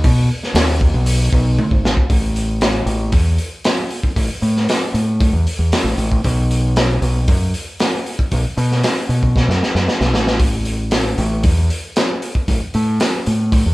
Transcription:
0.04 0.29 B2 loud
0.04 kick loud
0.04 open hi-hat medium
0.43 snare soft
0.54 0.91 D#2 loud
0.54 snare loud
0.54 open hi-hat medium
0.81 kick medium
0.94 1.30 B1 loud
1.06 open hi-hat medium
1.33 1.57 B1 medium
1.33 kick medium
1.59 high tom medium
1.71 1.95 G#1 loud
1.71 kick medium
1.85 snare medium
1.97 kick medium
2.10 2.83 A1 medium
2.10 kick loud
2.10 open hi-hat medium
2.36 open hi-hat medium
2.61 snare loud
2.61 open hi-hat medium
2.86 3.11 A1 medium
2.86 open hi-hat medium
3.12 3.37 E2 medium
3.12 kick loud
3.12 open hi-hat medium
3.38 open hi-hat medium
3.64 snare loud
3.64 open hi-hat medium
3.90 open hi-hat soft
4.03 kick medium
4.16 4.29 A1 medium
4.16 kick medium
4.16 open hi-hat medium
4.42 4.67 A2 medium
4.42 open hi-hat medium
4.57 snare soft
4.69 snare loud
4.69 open hi-hat medium
4.94 5.31 A2 medium
4.94 open hi-hat medium
5.21 kick loud
5.21 open hi-hat medium
5.33 5.45 E2 medium
5.47 open hi-hat medium
5.59 5.71 E2 medium
5.72 snare loud
5.72 open hi-hat medium
5.84 5.97 A1 loud
5.98 6.22 A1 medium
5.98 open hi-hat medium
6.12 kick medium
6.24 6.98 B1 medium
6.24 kick loud
6.24 open hi-hat medium
6.51 open hi-hat soft
6.76 snare loud
6.76 open hi-hat medium
7.02 7.26 B1 medium
7.02 open hi-hat medium
7.28 7.52 F#2 medium
7.28 kick loud
7.28 open hi-hat medium
7.54 open hi-hat medium
7.80 snare loud
7.80 open hi-hat medium
8.06 open hi-hat soft
8.19 kick medium
8.32 8.44 B1 medium
8.32 kick medium
8.32 open hi-hat medium
8.57 8.82 B2 medium
8.57 open hi-hat medium
8.72 snare soft
8.84 snare loud
8.84 open hi-hat medium
9.09 9.46 B2 medium
9.09 open hi-hat medium
9.23 kick medium
9.36 kick loud
9.36 snare medium
9.48 9.60 F#2 medium
9.48 snare medium
9.63 snare medium
9.75 9.87 F#2 medium
9.75 snare medium
9.88 snare medium
10.01 10.14 B1 medium
10.01 snare medium
10.14 11.14 A1 medium
10.14 snare medium
10.27 snare medium
10.40 kick loud
10.40 open hi-hat medium
10.65 open hi-hat medium
10.91 snare loud
10.91 open hi-hat medium
11.18 11.42 A1 medium
11.18 open hi-hat medium
11.43 11.68 E2 medium
11.43 kick loud
11.43 open hi-hat medium
11.70 open hi-hat medium
11.96 snare loud
11.96 open hi-hat medium
12.22 open hi-hat medium
12.35 kick medium
12.48 12.60 A1 medium
12.48 kick loud
12.48 open hi-hat medium
12.74 12.99 A2 medium
12.74 open hi-hat soft
13.00 snare loud
13.00 open hi-hat medium
13.26 13.63 A2 medium
13.26 open hi-hat medium
13.52 kick loud
13.52 open hi-hat medium
13.66 13.74 E2 medium

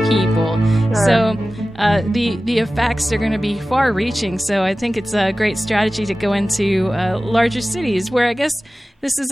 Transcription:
0.00 0.43 A2 medium
0.00 0.68 A3 medium
0.00 0.26 C#4 medium
0.00 0.25 E4 medium
0.00 0.68 A4 medium
0.00 0.71 A4 loud
0.00 0.71 A4 medium
0.00 0.70 C#5 medium
0.00 0.69 A5 loud
0.04 0.43 A1 medium
0.26 0.70 C#4 medium
0.26 0.70 E4 medium
0.49 0.88 A1 medium
0.49 0.88 A2 medium
0.71 0.93 C#4 medium
0.71 0.93 E4 medium
0.93 1.30 A1 medium
0.93 1.14 E3 medium
1.15 1.37 F#3 medium
1.37 1.45 G#3 medium
1.37 1.46 C#4 soft
1.37 1.45 A4 soft
1.37 1.46 C#5 soft
1.58 1.66 A3 medium
1.81 2.18 F#1 medium
1.81 2.03 E3 medium
2.03 2.11 G#3 medium
2.25 2.33 F#3 medium
2.25 2.34 C#4 soft
2.25 2.34 A4 soft
2.25 2.34 C#5 soft
2.47 2.69 E3 medium
2.70 3.07 D2 medium
2.70 4.30 D3 medium
3.14 3.22 D4 soft
3.14 3.23 F#4 soft
3.14 3.23 B4 soft
3.61 4.01 E2 medium
4.09 4.17 B3 soft
4.09 4.17 G#4 soft
4.09 4.17 B4 soft
4.58 7.97 A1 soft
4.58 7.97 A2 soft
4.58 7.98 A3 soft
4.58 7.98 A4 soft
4.58 7.97 C#5 soft

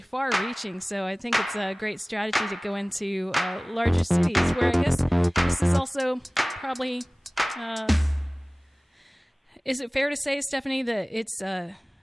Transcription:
0.33 clap loud
1.34 clap loud
2.34 clap loud
3.35 clap loud
3.85 4.02 F1 loud
3.98 closed hi-hat medium
4.11 4.27 F2 medium
4.23 closed hi-hat medium
4.36 4.52 F1 loud
4.36 clap loud
4.49 closed hi-hat medium
4.61 4.69 F2 medium
4.74 4.82 F2 loud
4.74 closed hi-hat medium
4.86 4.95 F1 loud
4.99 5.07 F1 medium
4.99 closed hi-hat medium
5.12 5.28 F2 medium
5.24 closed hi-hat medium
5.37 5.53 F1 loud
5.37 clap loud
5.49 closed hi-hat medium
5.62 5.78 F2 loud
5.75 closed hi-hat medium
6.00 closed hi-hat medium
6.25 closed hi-hat medium
6.38 clap loud
6.50 closed hi-hat soft
6.75 closed hi-hat medium
7.01 closed hi-hat medium
7.26 closed hi-hat medium
7.38 clap loud
7.51 closed hi-hat medium
7.76 closed hi-hat medium
7.89 snare medium
7.89 floor tom loud
7.89 open hi-hat medium

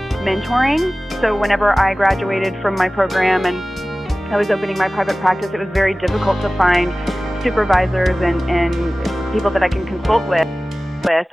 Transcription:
0.00 0.14 G#2 medium
0.00 0.09 C4 medium
0.00 0.10 D#4 medium
0.00 0.13 G4 medium
0.00 0.17 G4 medium
0.00 0.14 G#4 medium
0.00 0.12 C5 medium
0.00 0.14 D#5 medium
0.00 0.14 G5 soft
0.09 1.73 F1 medium
0.09 2.08 A3 medium
0.09 0.78 C4 medium
0.09 0.78 D#4 medium
0.09 2.07 D#4 soft
0.09 0.78 F4 soft
0.09 2.08 F4 soft
0.09 0.79 A4 medium
0.09 2.07 C5 medium
0.09 0.79 C5 medium
0.09 kick medium
0.09 closed hi-hat medium
0.15 1.46 C5 medium
0.45 closed hi-hat soft
0.78 closed hi-hat medium
1.10 1.78 C4 medium
1.10 1.78 D#4 medium
1.10 1.79 F4 medium
1.10 1.18 G#4 soft
1.10 1.79 C5 medium
1.10 cross-stick medium
1.10 closed hi-hat medium
1.18 1.82 A4 medium
1.44 closed hi-hat soft
1.77 2.08 A1 medium
1.77 kick medium
1.77 closed hi-hat medium
2.09 3.73 A#1 medium
2.09 3.06 A#2 medium
2.09 4.07 G#3 medium
2.09 2.77 A#3 medium
2.09 2.78 C#4 medium
2.09 4.06 C#4 medium
2.09 2.78 F4 medium
2.09 4.06 F4 medium
2.09 2.79 G#4 medium
2.09 4.06 A#4 medium
2.09 2.79 A#4 medium
2.09 kick medium
2.09 closed hi-hat medium
2.44 closed hi-hat soft
2.77 closed hi-hat medium
3.08 3.77 A#3 medium
3.08 3.77 C#4 soft
3.08 3.77 F4 soft
3.08 3.78 G#4 soft
3.08 3.78 A#4 medium
3.08 cross-stick medium
3.08 closed hi-hat medium
3.13 3.47 G#4 medium
3.44 4.07 A#4 medium
3.44 closed hi-hat soft
3.76 4.07 D2 medium
3.76 closed hi-hat medium
4.06 5.71 D#2 medium
4.06 5.05 D#3 soft
4.06 4.76 G3 medium
4.06 4.77 A#3 soft
4.06 4.77 D#4 soft
4.06 4.13 F#4 soft
4.06 kick medium
4.06 closed hi-hat medium
4.11 6.06 G3 medium
4.11 6.05 A#3 soft
4.11 6.05 D#4 soft
4.11 4.78 G4 medium
4.11 5.43 G4 medium
4.11 4.17 G#4 soft
4.11 4.78 A#4 medium
4.18 6.09 A#4 medium
4.43 closed hi-hat soft
4.76 closed hi-hat medium
5.09 5.76 G3 medium
5.09 5.76 A#3 medium
5.09 5.77 D#4 medium
5.09 5.78 G4 medium
5.09 5.78 C5 medium
5.09 cross-stick medium
5.09 closed hi-hat medium
5.42 closed hi-hat soft
5.75 6.06 G1 medium
5.75 kick medium
5.75 closed hi-hat medium
6.07 7.70 G#1 loud
6.07 7.04 G#2 medium
6.07 8.03 G#3 soft
6.07 8.03 A#3 medium
6.07 6.75 C4 medium
6.07 8.03 C4 medium
6.07 6.75 D#4 medium
6.07 6.75 G4 medium
6.07 6.76 G#4 medium
6.07 6.76 C5 medium
6.07 kick loud
6.07 crash medium
6.41 6.59 D#5 medium
6.41 ride soft
6.59 6.76 C5 medium
6.74 7.71 D#4 medium
6.74 7.78 A#4 medium
6.74 7.70 G5 medium
6.74 ride medium
7.06 7.74 C4 medium
7.06 7.74 D#4 medium
7.06 7.75 G4 medium
7.06 7.75 G#4 medium
7.06 7.75 C5 medium
7.06 snare medium
7.06 ride medium
7.41 ride soft
7.73 8.04 B1 medium
7.73 8.05 G#4 medium
7.73 kick medium
7.73 ride medium
8.05 9.68 C2 loud
8.05 9.02 C3 medium
8.05 10.00 E3 medium
8.05 10.01 G3 soft
8.05 10.01 A#3 medium
8.05 8.73 C4 medium
8.05 8.73 E4 medium
8.05 9.69 E4 medium
8.05 8.74 G4 medium
8.05 9.69 G4 medium
8.05 8.74 A#4 medium
8.05 9.69 A#4 medium
8.05 8.75 C5 medium
8.05 kick loud
8.05 ride medium
8.39 ride soft
8.73 ride medium
9.04 9.72 C4 medium
9.04 9.73 E4 medium
9.04 9.73 G4 medium
9.04 9.73 A#4 medium
9.04 9.74 C5 medium
9.04 snare medium
9.04 ride medium
9.39 ride soft
9.71 10.02 C#2 medium
9.71 kick medium
9.71 ride medium
10.03 11.00 D2 loud
10.03 10.48 D3 medium
10.03 11.00 D3 medium
10.03 10.48 G#3 soft
10.03 10.48 C4 medium
10.03 10.71 D4 medium
10.03 10.71 F4 medium
10.03 10.72 G#4 medium
10.03 10.72 A#4 medium
10.03 10.12 C5 medium
10.03 kick loud
10.03 ride medium
10.13 10.76 D5 loud
10.38 ride soft
10.71 ride medium
11.02 11.07 D#2 medium
11.02 11.07 C#3 medium
11.02 11.07 F3 medium
11.02 11.07 D#4 medium
11.02 11.07 F4 medium
11.02 11.07 G#4 medium
11.02 11.07 A#4 medium
11.02 ride medium

